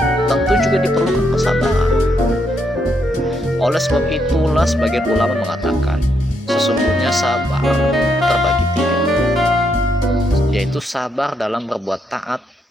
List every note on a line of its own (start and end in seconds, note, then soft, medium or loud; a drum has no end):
0.00 0.35 B1 medium
0.00 0.79 C#4 medium
0.00 0.79 D4 medium
0.00 0.79 F#4 medium
0.00 0.80 A4 medium
0.00 0.17 F#5 medium
0.18 0.31 A4 medium
0.28 0.48 C#5 medium
0.28 closed hi-hat medium
0.37 0.46 D2 medium
0.46 0.56 A1 medium
0.46 0.62 F#5 loud
0.46 open hi-hat soft
0.56 1.11 F#1 medium
0.56 0.78 E5 medium
0.56 open hi-hat soft
0.77 0.89 C#5 medium
0.85 1.04 A4 medium
0.85 closed hi-hat medium
0.96 snare soft
1.05 1.17 F#4 medium
1.05 snare soft
1.14 1.68 E1 medium
1.14 1.36 G4 medium
1.14 open hi-hat soft
1.35 1.46 A4 medium
1.43 1.62 B4 medium
1.43 closed hi-hat medium
1.61 1.75 G#4 medium
1.61 snare soft
1.61 open hi-hat soft
1.71 2.26 F1 medium
1.71 2.24 A4 medium
1.71 open hi-hat soft
1.89 1.99 C4 medium
1.89 1.99 D#4 medium
1.89 1.99 G4 medium
1.89 1.99 A4 medium
2.00 closed hi-hat medium
2.18 2.28 A#2 medium
2.18 2.28 C4 medium
2.18 2.28 D4 medium
2.18 2.28 F4 medium
2.18 2.28 A#4 medium
2.18 open hi-hat soft
2.28 2.72 A#1 medium
2.28 2.46 A#4 medium
2.28 open hi-hat soft
2.47 2.59 C5 medium
2.57 2.77 D5 medium
2.57 closed hi-hat soft
2.74 2.84 F2 medium
2.74 2.85 C4 medium
2.74 2.85 D4 soft
2.74 2.85 F4 soft
2.74 2.85 G4 medium
2.74 3.05 C5 medium
2.85 3.12 F1 medium
2.85 open hi-hat soft
3.03 3.15 A#4 medium
3.14 3.41 E1 medium
3.14 3.44 C4 soft
3.14 3.44 D4 soft
3.14 3.44 F4 soft
3.14 3.44 A#4 medium
3.14 closed hi-hat soft
3.33 open hi-hat soft
3.42 3.97 F1 medium
3.42 3.60 A#4 medium
3.42 open hi-hat soft
3.62 3.74 C5 medium
3.72 3.92 D5 medium
3.72 closed hi-hat soft
3.89 4.00 B3 medium
3.89 4.00 D4 medium
3.89 4.00 G#4 medium
3.89 4.00 A#4 medium
3.89 4.22 C#5 medium
3.89 kick medium
3.89 ride medium
4.00 4.27 E1 medium
4.20 4.30 B4 medium
4.29 4.56 C#2 medium
4.29 4.58 B3 soft
4.29 4.58 D4 soft
4.29 4.59 G#4 soft
4.29 4.59 A#4 soft
4.29 closed hi-hat soft
4.47 open hi-hat soft
4.58 5.01 D#2 medium
4.58 4.76 D5 medium
4.58 open hi-hat soft
4.78 4.91 D#5 medium
4.87 5.06 F5 medium
4.87 closed hi-hat soft
5.04 5.15 A3 medium
5.04 5.15 D4 soft
5.04 5.15 F4 medium
5.04 5.15 G4 medium
5.04 5.32 D#5 medium
5.04 muted upright bass stroke soft
5.04 open hi-hat soft
5.15 5.59 G2 medium
5.15 open hi-hat soft
5.35 5.41 D5 medium
5.44 closed hi-hat soft
5.62 5.72 D2 medium
5.62 5.72 B3 medium
5.62 5.72 D#4 medium
5.62 5.72 F4 medium
5.62 5.73 G#4 medium
5.62 open hi-hat soft
5.73 6.00 C#2 medium
5.73 open hi-hat soft
6.01 6.28 C2 medium
6.01 closed hi-hat soft
6.20 open hi-hat soft
6.29 6.73 G#2 medium
6.29 open hi-hat soft
6.47 6.85 B3 medium
6.47 6.80 C#4 medium
6.47 6.85 D#4 soft
6.47 6.86 F4 soft
6.47 6.86 G#4 medium
6.47 6.79 C#5 medium
6.59 closed hi-hat soft
6.76 7.05 D#4 medium
6.76 7.05 D#5 medium
6.76 muted upright bass stroke soft
6.76 snare medium
6.76 ride medium
6.87 7.42 F#2 medium
6.98 snare soft
7.06 7.42 F4 medium
7.06 7.42 F5 medium
7.06 snare soft
7.17 closed hi-hat soft
7.44 7.88 C#2 medium
7.44 open hi-hat soft
7.61 7.99 A#3 medium
7.61 7.99 C4 medium
7.61 7.90 C#4 medium
7.61 8.00 F4 medium
7.61 8.00 G#4 medium
7.61 7.90 C#5 medium
7.73 closed hi-hat soft
7.91 8.01 C#2 medium
7.91 8.19 D#4 medium
7.91 8.19 D#5 medium
8.01 8.56 C2 medium
8.01 open hi-hat soft
8.21 8.57 F4 medium
8.21 8.57 F5 loud
8.30 closed hi-hat soft
8.48 open hi-hat soft
8.58 9.13 F2 medium
8.58 open hi-hat soft
8.76 9.15 A3 medium
8.76 9.04 C#4 medium
8.76 9.15 D4 medium
8.76 9.15 D#4 medium
8.76 9.15 G4 medium
8.76 9.04 C#5 medium
8.76 snare medium
8.76 ride medium
9.05 9.33 D4 medium
9.05 9.33 D5 medium
9.05 open hi-hat soft
9.16 9.71 A#1 medium
9.16 9.33 C4 medium
9.16 9.33 D4 soft
9.16 9.33 F4 soft
9.16 9.33 G4 medium
9.16 open hi-hat soft
9.36 9.72 F4 medium
9.36 9.72 F5 medium
9.45 closed hi-hat soft
9.73 10.28 G1 medium
9.73 open hi-hat soft
10.02 10.18 B3 medium
10.02 10.18 D4 medium
10.02 10.18 F4 medium
10.02 10.18 B4 medium
10.02 closed hi-hat soft
10.20 open hi-hat soft
10.30 10.80 C2 medium
10.30 10.47 A#3 medium
10.30 10.47 D4 soft
10.30 10.47 D#4 soft
10.30 10.47 G4 medium
10.30 open hi-hat soft
10.59 closed hi-hat soft